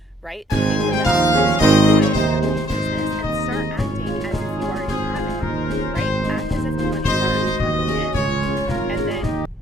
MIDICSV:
0, 0, Header, 1, 8, 480
1, 0, Start_track
1, 0, Key_signature, -4, "major"
1, 0, Tempo, 545455
1, 451, Time_signature, 2, 2, 24, 8
1, 8320, End_track
2, 0, Start_track
2, 0, Title_t, "Trumpet section"
2, 0, Program_c, 0, 61
2, 449, Note_on_c, 0, 80, 112
2, 784, Note_off_c, 0, 80, 0
2, 809, Note_on_c, 0, 79, 113
2, 924, Note_on_c, 0, 77, 127
2, 929, Note_off_c, 0, 79, 0
2, 1373, Note_off_c, 0, 77, 0
2, 1402, Note_on_c, 0, 75, 127
2, 1740, Note_off_c, 0, 75, 0
2, 1774, Note_on_c, 0, 73, 110
2, 1827, Note_off_c, 0, 73, 0
2, 1878, Note_on_c, 0, 72, 102
2, 2106, Note_off_c, 0, 72, 0
2, 2122, Note_on_c, 0, 72, 83
2, 2348, Note_off_c, 0, 72, 0
2, 2360, Note_on_c, 0, 72, 94
2, 2811, Note_off_c, 0, 72, 0
2, 2845, Note_on_c, 0, 75, 90
2, 3293, Note_off_c, 0, 75, 0
2, 3329, Note_on_c, 0, 73, 91
2, 3801, Note_on_c, 0, 68, 77
2, 3809, Note_off_c, 0, 73, 0
2, 4279, Note_off_c, 0, 68, 0
2, 4290, Note_on_c, 0, 68, 96
2, 4736, Note_off_c, 0, 68, 0
2, 4764, Note_on_c, 0, 70, 90
2, 5242, Note_on_c, 0, 72, 100
2, 5247, Note_off_c, 0, 70, 0
2, 5692, Note_off_c, 0, 72, 0
2, 5970, Note_on_c, 0, 72, 87
2, 6078, Note_off_c, 0, 72, 0
2, 6199, Note_on_c, 0, 72, 113
2, 6650, Note_off_c, 0, 72, 0
2, 6681, Note_on_c, 0, 75, 110
2, 7165, Note_off_c, 0, 75, 0
2, 7170, Note_on_c, 0, 73, 103
2, 7616, Note_off_c, 0, 73, 0
2, 7643, Note_on_c, 0, 70, 88
2, 8006, Note_off_c, 0, 70, 0
2, 8009, Note_on_c, 0, 68, 67
2, 8122, Note_on_c, 0, 67, 95
2, 8129, Note_off_c, 0, 68, 0
2, 8320, Note_off_c, 0, 67, 0
2, 8320, End_track
3, 0, Start_track
3, 0, Title_t, "Woodwind section"
3, 0, Program_c, 1, 71
3, 451, Note_on_c, 1, 63, 75
3, 452, Note_on_c, 1, 72, 79
3, 1375, Note_off_c, 1, 63, 0
3, 1375, Note_off_c, 1, 72, 0
3, 1418, Note_on_c, 1, 63, 93
3, 1420, Note_on_c, 1, 72, 92
3, 1860, Note_off_c, 1, 63, 0
3, 1861, Note_off_c, 1, 72, 0
3, 1892, Note_on_c, 1, 72, 71
3, 1900, Note_on_c, 1, 63, 77
3, 1999, Note_off_c, 1, 72, 0
3, 2118, Note_off_c, 1, 63, 0
3, 2384, Note_on_c, 1, 75, 48
3, 2387, Note_on_c, 1, 63, 59
3, 3301, Note_off_c, 1, 75, 0
3, 3303, Note_off_c, 1, 63, 0
3, 3335, Note_on_c, 1, 65, 66
3, 3340, Note_on_c, 1, 73, 57
3, 4294, Note_off_c, 1, 73, 0
3, 4301, Note_on_c, 1, 72, 70
3, 5252, Note_off_c, 1, 65, 0
3, 5268, Note_on_c, 1, 63, 58
3, 6215, Note_off_c, 1, 72, 0
3, 6215, Note_on_c, 1, 66, 64
3, 6217, Note_on_c, 1, 75, 71
3, 6218, Note_off_c, 1, 63, 0
3, 7138, Note_off_c, 1, 75, 0
3, 7172, Note_off_c, 1, 66, 0
3, 7173, Note_on_c, 1, 65, 66
3, 7175, Note_on_c, 1, 73, 66
3, 8096, Note_off_c, 1, 65, 0
3, 8115, Note_on_c, 1, 75, 56
3, 8117, Note_on_c, 1, 63, 51
3, 8132, Note_off_c, 1, 73, 0
3, 8320, Note_off_c, 1, 63, 0
3, 8320, Note_off_c, 1, 75, 0
3, 8320, End_track
4, 0, Start_track
4, 0, Title_t, "French horn section"
4, 0, Program_c, 2, 60
4, 684, Note_on_c, 2, 68, 63
4, 685, Note_on_c, 2, 60, 60
4, 686, Note_on_c, 2, 63, 69
4, 772, Note_off_c, 2, 60, 0
4, 772, Note_off_c, 2, 68, 0
4, 773, Note_off_c, 2, 63, 0
4, 1170, Note_on_c, 2, 60, 76
4, 1170, Note_on_c, 2, 63, 69
4, 1172, Note_on_c, 2, 68, 72
4, 1257, Note_off_c, 2, 60, 0
4, 1257, Note_off_c, 2, 63, 0
4, 1258, Note_off_c, 2, 68, 0
4, 1654, Note_on_c, 2, 60, 79
4, 1655, Note_on_c, 2, 68, 82
4, 1656, Note_on_c, 2, 63, 81
4, 1739, Note_off_c, 2, 60, 0
4, 1740, Note_off_c, 2, 63, 0
4, 1740, Note_off_c, 2, 68, 0
4, 2135, Note_on_c, 2, 60, 70
4, 2135, Note_on_c, 2, 63, 67
4, 2138, Note_on_c, 2, 68, 73
4, 2220, Note_off_c, 2, 60, 0
4, 2220, Note_off_c, 2, 63, 0
4, 2222, Note_off_c, 2, 68, 0
4, 2616, Note_on_c, 2, 56, 46
4, 2616, Note_on_c, 2, 63, 49
4, 2616, Note_on_c, 2, 68, 48
4, 2701, Note_off_c, 2, 56, 0
4, 2701, Note_off_c, 2, 63, 0
4, 2701, Note_off_c, 2, 68, 0
4, 3091, Note_on_c, 2, 56, 44
4, 3091, Note_on_c, 2, 68, 49
4, 3092, Note_on_c, 2, 63, 47
4, 3177, Note_off_c, 2, 56, 0
4, 3177, Note_off_c, 2, 68, 0
4, 3178, Note_off_c, 2, 63, 0
4, 3570, Note_on_c, 2, 56, 51
4, 3572, Note_on_c, 2, 68, 49
4, 3573, Note_on_c, 2, 65, 53
4, 3656, Note_off_c, 2, 56, 0
4, 3657, Note_off_c, 2, 68, 0
4, 3658, Note_off_c, 2, 65, 0
4, 4051, Note_on_c, 2, 68, 50
4, 4052, Note_on_c, 2, 56, 56
4, 4055, Note_on_c, 2, 65, 48
4, 4137, Note_off_c, 2, 56, 0
4, 4137, Note_off_c, 2, 68, 0
4, 4140, Note_off_c, 2, 65, 0
4, 4534, Note_on_c, 2, 63, 52
4, 4534, Note_on_c, 2, 68, 49
4, 4536, Note_on_c, 2, 60, 49
4, 4619, Note_off_c, 2, 63, 0
4, 4620, Note_off_c, 2, 68, 0
4, 4621, Note_off_c, 2, 60, 0
4, 5017, Note_on_c, 2, 60, 51
4, 5018, Note_on_c, 2, 68, 57
4, 5019, Note_on_c, 2, 63, 52
4, 5102, Note_off_c, 2, 60, 0
4, 5102, Note_off_c, 2, 68, 0
4, 5103, Note_off_c, 2, 63, 0
4, 5504, Note_on_c, 2, 63, 51
4, 5505, Note_on_c, 2, 60, 55
4, 5507, Note_on_c, 2, 68, 50
4, 5587, Note_off_c, 2, 63, 0
4, 5588, Note_off_c, 2, 60, 0
4, 5589, Note_off_c, 2, 68, 0
4, 5979, Note_on_c, 2, 63, 54
4, 5979, Note_on_c, 2, 68, 64
4, 5980, Note_on_c, 2, 60, 57
4, 6063, Note_off_c, 2, 63, 0
4, 6063, Note_off_c, 2, 68, 0
4, 6064, Note_off_c, 2, 60, 0
4, 6457, Note_on_c, 2, 68, 58
4, 6458, Note_on_c, 2, 63, 58
4, 6458, Note_on_c, 2, 66, 61
4, 6541, Note_off_c, 2, 68, 0
4, 6543, Note_off_c, 2, 63, 0
4, 6543, Note_off_c, 2, 66, 0
4, 6932, Note_on_c, 2, 68, 51
4, 6934, Note_on_c, 2, 63, 53
4, 6937, Note_on_c, 2, 66, 55
4, 7018, Note_off_c, 2, 68, 0
4, 7019, Note_off_c, 2, 63, 0
4, 7021, Note_off_c, 2, 66, 0
4, 7421, Note_on_c, 2, 61, 55
4, 7423, Note_on_c, 2, 68, 57
4, 7425, Note_on_c, 2, 65, 52
4, 7505, Note_off_c, 2, 61, 0
4, 7506, Note_off_c, 2, 68, 0
4, 7507, Note_off_c, 2, 65, 0
4, 7893, Note_on_c, 2, 61, 53
4, 7896, Note_on_c, 2, 65, 50
4, 7898, Note_on_c, 2, 68, 50
4, 7979, Note_off_c, 2, 61, 0
4, 7981, Note_off_c, 2, 65, 0
4, 7982, Note_off_c, 2, 68, 0
4, 8320, End_track
5, 0, Start_track
5, 0, Title_t, "Trombone section"
5, 0, Program_c, 3, 61
5, 457, Note_on_c, 3, 60, 82
5, 900, Note_off_c, 3, 60, 0
5, 933, Note_on_c, 3, 63, 94
5, 1154, Note_off_c, 3, 63, 0
5, 1176, Note_on_c, 3, 61, 97
5, 1396, Note_off_c, 3, 61, 0
5, 1418, Note_on_c, 3, 60, 104
5, 1860, Note_off_c, 3, 60, 0
5, 1887, Note_on_c, 3, 63, 91
5, 2111, Note_off_c, 3, 63, 0
5, 2850, Note_on_c, 3, 60, 64
5, 3296, Note_off_c, 3, 60, 0
5, 3332, Note_on_c, 3, 61, 62
5, 3440, Note_off_c, 3, 61, 0
5, 3580, Note_on_c, 3, 65, 60
5, 3798, Note_off_c, 3, 65, 0
5, 3801, Note_on_c, 3, 63, 70
5, 4028, Note_off_c, 3, 63, 0
5, 4053, Note_on_c, 3, 61, 66
5, 4274, Note_off_c, 3, 61, 0
5, 4301, Note_on_c, 3, 60, 61
5, 4406, Note_off_c, 3, 60, 0
5, 4517, Note_on_c, 3, 65, 60
5, 4746, Note_off_c, 3, 65, 0
5, 4763, Note_on_c, 3, 63, 59
5, 4999, Note_on_c, 3, 61, 68
5, 5006, Note_off_c, 3, 63, 0
5, 5244, Note_off_c, 3, 61, 0
5, 5246, Note_on_c, 3, 60, 67
5, 5478, Note_on_c, 3, 63, 62
5, 5488, Note_off_c, 3, 60, 0
5, 5706, Note_off_c, 3, 63, 0
5, 5723, Note_on_c, 3, 60, 71
5, 5832, Note_off_c, 3, 60, 0
5, 5975, Note_on_c, 3, 65, 73
5, 6082, Note_off_c, 3, 65, 0
5, 6210, Note_on_c, 3, 63, 61
5, 6656, Note_off_c, 3, 63, 0
5, 6697, Note_on_c, 3, 60, 64
5, 6917, Note_off_c, 3, 60, 0
5, 6922, Note_on_c, 3, 61, 69
5, 7610, Note_off_c, 3, 61, 0
5, 7641, Note_on_c, 3, 65, 73
5, 8091, Note_off_c, 3, 65, 0
5, 8119, Note_on_c, 3, 63, 74
5, 8320, Note_off_c, 3, 63, 0
5, 8320, End_track
6, 0, Start_track
6, 0, Title_t, "Euphonium"
6, 0, Program_c, 4, 58
6, 453, Note_on_c, 4, 56, 95
6, 812, Note_on_c, 4, 55, 77
6, 825, Note_off_c, 4, 56, 0
6, 923, Note_off_c, 4, 55, 0
6, 928, Note_on_c, 4, 53, 104
6, 1375, Note_off_c, 4, 53, 0
6, 1413, Note_on_c, 4, 51, 119
6, 1746, Note_off_c, 4, 51, 0
6, 1772, Note_on_c, 4, 49, 86
6, 1825, Note_off_c, 4, 49, 0
6, 1889, Note_on_c, 4, 48, 96
6, 2335, Note_off_c, 4, 48, 0
6, 8320, End_track
7, 0, Start_track
7, 0, Title_t, "Tuba"
7, 0, Program_c, 5, 58
7, 453, Note_on_c, 5, 32, 88
7, 851, Note_off_c, 5, 32, 0
7, 938, Note_on_c, 5, 39, 89
7, 1334, Note_off_c, 5, 39, 0
7, 1413, Note_on_c, 5, 32, 122
7, 1811, Note_off_c, 5, 32, 0
7, 1886, Note_on_c, 5, 39, 96
7, 2287, Note_off_c, 5, 39, 0
7, 2367, Note_on_c, 5, 32, 68
7, 2768, Note_off_c, 5, 32, 0
7, 2848, Note_on_c, 5, 39, 60
7, 3248, Note_off_c, 5, 39, 0
7, 3326, Note_on_c, 5, 32, 69
7, 3727, Note_off_c, 5, 32, 0
7, 3807, Note_on_c, 5, 32, 61
7, 4208, Note_off_c, 5, 32, 0
7, 4287, Note_on_c, 5, 32, 69
7, 4688, Note_off_c, 5, 32, 0
7, 4772, Note_on_c, 5, 39, 65
7, 5170, Note_off_c, 5, 39, 0
7, 5247, Note_on_c, 5, 32, 80
7, 5613, Note_off_c, 5, 32, 0
7, 5733, Note_on_c, 5, 39, 76
7, 6131, Note_off_c, 5, 39, 0
7, 6211, Note_on_c, 5, 32, 83
7, 6609, Note_off_c, 5, 32, 0
7, 6686, Note_on_c, 5, 39, 74
7, 7087, Note_off_c, 5, 39, 0
7, 7162, Note_on_c, 5, 37, 78
7, 7565, Note_off_c, 5, 37, 0
7, 7646, Note_on_c, 5, 32, 63
7, 8047, Note_off_c, 5, 32, 0
7, 8125, Note_on_c, 5, 39, 64
7, 8320, Note_off_c, 5, 39, 0
7, 8320, End_track
8, 0, Start_track
8, 0, Title_t, "Drums"
8, 454, Note_on_c, 9, 35, 80
8, 454, Note_on_c, 9, 38, 74
8, 454, Note_on_c, 9, 49, 56
8, 542, Note_off_c, 9, 35, 0
8, 542, Note_off_c, 9, 38, 0
8, 542, Note_off_c, 9, 49, 0
8, 697, Note_on_c, 9, 38, 56
8, 785, Note_off_c, 9, 38, 0
8, 813, Note_on_c, 9, 38, 62
8, 901, Note_off_c, 9, 38, 0
8, 933, Note_on_c, 9, 35, 78
8, 933, Note_on_c, 9, 38, 76
8, 1021, Note_off_c, 9, 35, 0
8, 1021, Note_off_c, 9, 38, 0
8, 1294, Note_on_c, 9, 38, 64
8, 1382, Note_off_c, 9, 38, 0
8, 1414, Note_on_c, 9, 35, 87
8, 1414, Note_on_c, 9, 38, 70
8, 1502, Note_off_c, 9, 35, 0
8, 1502, Note_off_c, 9, 38, 0
8, 1651, Note_on_c, 9, 38, 57
8, 1739, Note_off_c, 9, 38, 0
8, 1768, Note_on_c, 9, 38, 66
8, 1856, Note_off_c, 9, 38, 0
8, 1890, Note_on_c, 9, 35, 76
8, 1890, Note_on_c, 9, 38, 72
8, 1978, Note_off_c, 9, 35, 0
8, 1978, Note_off_c, 9, 38, 0
8, 2132, Note_on_c, 9, 38, 62
8, 2220, Note_off_c, 9, 38, 0
8, 2255, Note_on_c, 9, 38, 63
8, 2343, Note_off_c, 9, 38, 0
8, 2373, Note_on_c, 9, 35, 69
8, 2373, Note_on_c, 9, 38, 59
8, 2373, Note_on_c, 9, 49, 41
8, 2461, Note_off_c, 9, 35, 0
8, 2461, Note_off_c, 9, 38, 0
8, 2461, Note_off_c, 9, 49, 0
8, 2615, Note_on_c, 9, 38, 51
8, 2703, Note_off_c, 9, 38, 0
8, 2735, Note_on_c, 9, 38, 56
8, 2823, Note_off_c, 9, 38, 0
8, 2851, Note_on_c, 9, 35, 62
8, 2939, Note_off_c, 9, 35, 0
8, 3093, Note_on_c, 9, 38, 55
8, 3181, Note_off_c, 9, 38, 0
8, 3331, Note_on_c, 9, 35, 75
8, 3331, Note_on_c, 9, 38, 60
8, 3419, Note_off_c, 9, 35, 0
8, 3419, Note_off_c, 9, 38, 0
8, 3571, Note_on_c, 9, 38, 45
8, 3659, Note_off_c, 9, 38, 0
8, 3695, Note_on_c, 9, 38, 55
8, 3783, Note_off_c, 9, 38, 0
8, 3815, Note_on_c, 9, 35, 63
8, 3815, Note_on_c, 9, 38, 68
8, 3903, Note_off_c, 9, 35, 0
8, 3903, Note_off_c, 9, 38, 0
8, 4052, Note_on_c, 9, 38, 55
8, 4140, Note_off_c, 9, 38, 0
8, 4179, Note_on_c, 9, 38, 51
8, 4267, Note_off_c, 9, 38, 0
8, 4294, Note_on_c, 9, 35, 59
8, 4294, Note_on_c, 9, 38, 63
8, 4382, Note_off_c, 9, 35, 0
8, 4382, Note_off_c, 9, 38, 0
8, 4530, Note_on_c, 9, 38, 47
8, 4618, Note_off_c, 9, 38, 0
8, 4654, Note_on_c, 9, 38, 53
8, 4742, Note_off_c, 9, 38, 0
8, 4773, Note_on_c, 9, 35, 67
8, 4861, Note_off_c, 9, 35, 0
8, 5015, Note_on_c, 9, 38, 59
8, 5103, Note_off_c, 9, 38, 0
8, 5248, Note_on_c, 9, 35, 66
8, 5248, Note_on_c, 9, 38, 61
8, 5336, Note_off_c, 9, 35, 0
8, 5336, Note_off_c, 9, 38, 0
8, 5486, Note_on_c, 9, 38, 52
8, 5574, Note_off_c, 9, 38, 0
8, 5607, Note_on_c, 9, 38, 62
8, 5695, Note_off_c, 9, 38, 0
8, 5725, Note_on_c, 9, 35, 67
8, 5725, Note_on_c, 9, 38, 72
8, 5813, Note_off_c, 9, 35, 0
8, 5813, Note_off_c, 9, 38, 0
8, 5964, Note_on_c, 9, 38, 53
8, 6052, Note_off_c, 9, 38, 0
8, 6084, Note_on_c, 9, 38, 55
8, 6172, Note_off_c, 9, 38, 0
8, 6205, Note_on_c, 9, 35, 77
8, 6205, Note_on_c, 9, 38, 65
8, 6205, Note_on_c, 9, 49, 26
8, 6293, Note_off_c, 9, 35, 0
8, 6293, Note_off_c, 9, 38, 0
8, 6293, Note_off_c, 9, 49, 0
8, 6445, Note_on_c, 9, 38, 46
8, 6533, Note_off_c, 9, 38, 0
8, 6567, Note_on_c, 9, 38, 60
8, 6655, Note_off_c, 9, 38, 0
8, 6686, Note_on_c, 9, 35, 71
8, 6774, Note_off_c, 9, 35, 0
8, 6927, Note_on_c, 9, 38, 56
8, 7015, Note_off_c, 9, 38, 0
8, 7170, Note_on_c, 9, 35, 72
8, 7170, Note_on_c, 9, 38, 60
8, 7258, Note_off_c, 9, 35, 0
8, 7258, Note_off_c, 9, 38, 0
8, 7410, Note_on_c, 9, 38, 47
8, 7498, Note_off_c, 9, 38, 0
8, 7531, Note_on_c, 9, 38, 62
8, 7619, Note_off_c, 9, 38, 0
8, 7648, Note_on_c, 9, 35, 68
8, 7648, Note_on_c, 9, 38, 63
8, 7736, Note_off_c, 9, 35, 0
8, 7736, Note_off_c, 9, 38, 0
8, 7886, Note_on_c, 9, 38, 55
8, 7974, Note_off_c, 9, 38, 0
8, 8008, Note_on_c, 9, 38, 49
8, 8096, Note_off_c, 9, 38, 0
8, 8123, Note_on_c, 9, 35, 69
8, 8123, Note_on_c, 9, 38, 58
8, 8211, Note_off_c, 9, 35, 0
8, 8211, Note_off_c, 9, 38, 0
8, 8320, End_track
0, 0, End_of_file